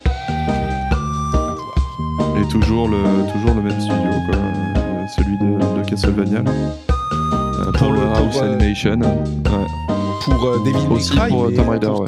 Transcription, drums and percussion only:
0.06 kick loud
0.06 crash medium
0.06 cowbell medium
0.28 cross-stick medium
0.28 closed hi-hat medium
0.48 closed hi-hat medium
0.70 closed hi-hat medium
0.91 kick loud
0.91 cross-stick loud
0.91 closed hi-hat medium
0.91 cowbell medium
1.13 closed hi-hat soft
1.34 kick medium
1.34 closed hi-hat medium
1.77 kick loud
1.77 closed hi-hat medium
2.20 closed hi-hat medium
2.43 closed hi-hat soft
2.62 kick loud
2.62 cross-stick loud
2.62 closed hi-hat medium
2.62 cowbell medium
2.84 closed hi-hat medium
3.05 open hi-hat medium
3.47 kick loud
3.47 closed hi-hat medium
3.47 cowbell medium
3.69 cross-stick medium
3.69 closed hi-hat medium
3.90 closed hi-hat medium
4.11 closed hi-hat soft
4.33 kick loud
4.33 cross-stick loud
4.33 closed hi-hat medium
4.33 cowbell medium
4.54 closed hi-hat soft
4.75 kick loud
4.75 cross-stick medium
4.75 closed hi-hat medium
5.18 kick loud
5.18 closed hi-hat medium
5.62 closed hi-hat medium
5.84 closed hi-hat soft
6.03 kick loud
6.03 cross-stick loud
6.03 closed hi-hat medium
6.03 cowbell medium
6.26 closed hi-hat medium
6.47 open hi-hat medium
6.89 kick loud
6.89 closed hi-hat medium
6.89 cowbell medium
7.11 cross-stick medium
7.11 closed hi-hat medium
7.31 closed hi-hat medium
7.53 closed hi-hat medium
7.74 kick loud
7.74 cross-stick loud
7.74 closed hi-hat medium
7.74 cowbell medium
7.96 closed hi-hat medium
8.17 kick medium
8.17 cross-stick medium
8.17 closed hi-hat medium
8.60 kick loud
8.60 closed hi-hat medium
9.03 closed hi-hat medium
9.25 closed hi-hat soft
9.45 kick loud
9.45 cross-stick loud
9.45 closed hi-hat loud
9.45 cowbell medium
9.68 closed hi-hat soft
9.89 open hi-hat medium
10.30 kick loud
10.30 closed hi-hat medium
10.30 cowbell medium
10.53 closed hi-hat medium
10.73 closed hi-hat medium
10.95 closed hi-hat medium
11.16 kick loud
11.16 cross-stick loud
11.16 closed hi-hat medium
11.16 cowbell medium
11.38 closed hi-hat soft
11.58 kick medium
11.58 closed hi-hat medium

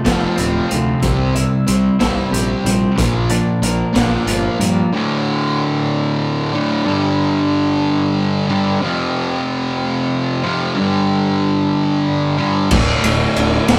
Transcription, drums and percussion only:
0.05 kick medium
0.05 snare medium
0.05 closed hi-hat medium
0.37 closed hi-hat medium
0.71 closed hi-hat medium
1.02 kick loud
1.02 closed hi-hat medium
1.35 closed hi-hat medium
1.67 closed hi-hat medium
2.00 kick medium
2.00 snare loud
2.00 closed hi-hat medium
2.34 closed hi-hat medium
2.66 closed hi-hat medium
2.98 kick loud
2.98 closed hi-hat medium
3.29 closed hi-hat medium
3.63 closed hi-hat medium
3.95 kick medium
3.95 snare loud
3.95 closed hi-hat medium
4.27 closed hi-hat medium
4.60 closed hi-hat medium
12.71 kick loud
12.71 crash loud
13.04 ride medium
13.36 ride medium
13.68 snare loud
13.68 ride loud

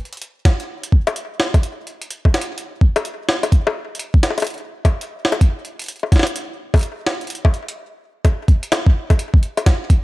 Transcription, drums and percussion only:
0.05 closed hi-hat soft
0.13 closed hi-hat soft
0.17 closed hi-hat soft
0.22 closed hi-hat medium
0.45 kick loud
0.45 snare loud
0.45 closed hi-hat medium
0.60 closed hi-hat medium
0.83 closed hi-hat medium
0.92 kick loud
1.07 closed hi-hat medium
1.07 high bongo medium
1.16 closed hi-hat medium
1.40 snare loud
1.54 kick loud
1.54 closed hi-hat soft
1.54 high bongo medium
1.63 closed hi-hat medium
1.87 closed hi-hat soft
2.02 closed hi-hat soft
2.10 closed hi-hat medium
2.25 kick loud
2.25 high bongo soft
2.34 snare loud
2.34 closed hi-hat medium
2.41 closed hi-hat medium
2.58 closed hi-hat medium
2.81 kick loud
2.96 closed hi-hat soft
2.96 high bongo medium
3.05 closed hi-hat medium
3.29 snare loud
3.43 closed hi-hat medium
3.43 high bongo medium
3.52 kick loud
3.52 closed hi-hat medium
3.67 high bongo medium
3.95 closed hi-hat soft
3.99 closed hi-hat medium
4.14 kick loud
4.23 snare loud
4.23 closed hi-hat medium
4.23 high bongo soft
4.30 high bongo soft
4.38 closed hi-hat medium
4.38 high bongo soft
4.40 closed hi-hat soft
4.42 closed hi-hat soft
4.42 high bongo soft
4.44 closed hi-hat soft
4.47 closed hi-hat medium
4.50 closed hi-hat soft
4.54 closed hi-hat soft
4.58 closed hi-hat soft
4.85 kick loud
4.85 closed hi-hat medium
4.85 high bongo medium
5.01 closed hi-hat medium
5.25 snare loud
5.32 closed hi-hat medium
5.32 high bongo medium
5.41 kick loud
5.41 closed hi-hat medium
5.65 closed hi-hat soft
5.79 closed hi-hat soft
5.82 closed hi-hat soft
5.84 closed hi-hat soft
5.86 closed hi-hat soft
5.88 closed hi-hat medium
5.92 closed hi-hat soft
5.96 closed hi-hat soft
5.99 closed hi-hat soft
5.99 high bongo soft
6.12 kick loud
6.12 snare medium
6.12 closed hi-hat medium
6.16 snare medium
6.19 snare medium
6.23 snare loud
6.23 closed hi-hat medium
6.36 closed hi-hat medium
6.74 kick loud
6.74 closed hi-hat soft
6.74 high bongo medium
6.76 closed hi-hat soft
6.77 closed hi-hat soft
6.79 closed hi-hat soft
6.81 closed hi-hat soft
6.83 closed hi-hat medium
7.06 snare loud
7.21 closed hi-hat soft
7.27 closed hi-hat soft
7.30 closed hi-hat medium
7.35 closed hi-hat soft
7.45 kick loud
7.45 high bongo medium
7.54 closed hi-hat soft
7.68 closed hi-hat medium
8.25 kick loud
8.25 closed hi-hat medium
8.25 high bongo medium
8.48 kick loud
8.48 closed hi-hat soft
8.63 closed hi-hat medium
8.72 snare loud
8.72 closed hi-hat medium
8.72 high bongo medium
8.87 kick loud
9.10 kick loud
9.10 closed hi-hat medium
9.10 high bongo medium
9.19 closed hi-hat medium
9.34 kick loud
9.43 closed hi-hat soft
9.57 closed hi-hat medium
9.57 high bongo medium
9.66 kick loud
9.66 snare loud
9.66 closed hi-hat medium
9.90 kick loud
9.90 closed hi-hat medium

